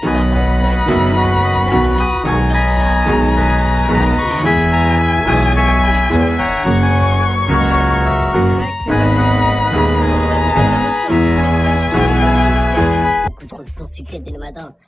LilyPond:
<<
  \new Staff \with { instrumentName = "Violin" } { \time 4/4 \key b \major \tempo 4 = 108 b''1 | ais''1 | gis''1 | cis'''2.~ cis'''8 r8 |
b''2 ais''2 | gis''1 | }
  \new Staff \with { instrumentName = "Bandoneon" } { \time 4/4 \key b \major << { gis''8 fis''4 e''8 dis''8 dis''8 b''8 dis'''8 | cis'''8 b''4 ais''8 gis''8 gis''8 ais''8 cis'''8 | b''8 ais''8 b''8 dis'''8 cis'''8 b''8 gis''8 ais''8~ | ais''16 gis''8. fis''8 cis''4 e''8 fis''8 ais''8 |
gis''8 fis''8.~ fis''32 fis''32 e''8 dis''8 dis''8 gis''8 b''8 | ais''8 gis''8 gis''8 fis''16. fis''32 e''8 e''8 gis''8 b''8 | } \\ { <b' dis''>8 <b' dis''>4. <fis' b'>2 | gis''8 <dis'' gis''>4. <b' dis''>2 | <e'' gis''>2 <e'' gis''>4. <cis'' fis''>8~ | <cis'' fis''>16 cis''4~ cis''16 <fis' ais'>2 r8 |
<b' dis''>8 <b' dis''>4. <gis' b'>2 | e''2 <gis' b'>2 | } >> }
  \new Staff \with { instrumentName = "String section" } { \time 4/4 \key b \major r1 | r1 | r1 | r1 |
<b dis' gis'>4. <b dis' gis'>4. <b dis' gis'>8 r8 | <b e' gis'>4. <b e' gis'>4. <b e' gis'>8 r8 | }
  \new Staff \with { instrumentName = "Upright piano" } { \clef bass \time 4/4 \key b \major <b,, b, dis fis b fis'>4. <fis,, fis, dis fis b fis'>4. <b,, b, dis fis b fis'>8 r8 | <b,, b, dis gis b gis'>4. <b,, b, dis gis b gis'>4. <b,, b, dis gis b gis'>8 r32 cis,32 d,32 dis,32 | <e, e gis b gis'>4. <b,, b, e gis b gis'>4. <e, e gis b gis'>8 r8 | <fis, cis fis ais fis'>4. <cis, cis fis ais fis'>4. <fis, cis fis ais fis'>8 r8 |
<gis,, gis, dis gis b gis'>4. <dis,, dis, dis gis b gis'>4. <gis,, gis, dis gis b gis'>8 r8 | <e, e gis b gis'>4. <b,, b, e gis b gis'>4. <e, e gis b gis'>8 r8 | }
  \new Staff \with { instrumentName = "Double bass" } { \clef bass \time 4/4 \key b \major b,,4. fis,,4. b,,8 r8 | b,,4. b,,4. b,,8 d,8 | e,4. b,,4. e,8 r8 | fis,,4. cis,4. fis,,8 r8 |
gis,,4. dis,4. gis,,8 r8 | e,4. b,,4. e,8 r8 | }
>>